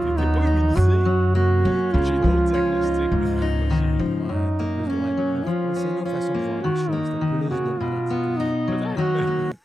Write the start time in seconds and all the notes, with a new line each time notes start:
Already playing: D#2 D#3 F#3 F4
0.17 B3 D#4
0.47 D#4
0.76 F#2 F#4
1.05 F#3
1.35 A#3 F#4
1.65 F#3 C#4
1.92 C#2 C#3 F4
2.22 C#2 F3
2.54 C#4
2.83 D#4
3.12 C#2 G#2
3.42 D#4
3.70 D#3
3.99 C#3 F3
4.27 F#2 D#4
4.59 A#3
4.87 C#4
5.17 F#3
5.45 F3 F4
5.76 C#4
6.03 C#4 F4
6.34 A#3
6.61 D#3 F#4
6.90 A#3 D#4
7.21 D#3
7.50 C#3 F#4
7.79 B2 F4
8.10 B3
8.37 D#4
8.68 F#3
8.97 D#3 F#3 A#3 D#4 F#4
9.27 A#3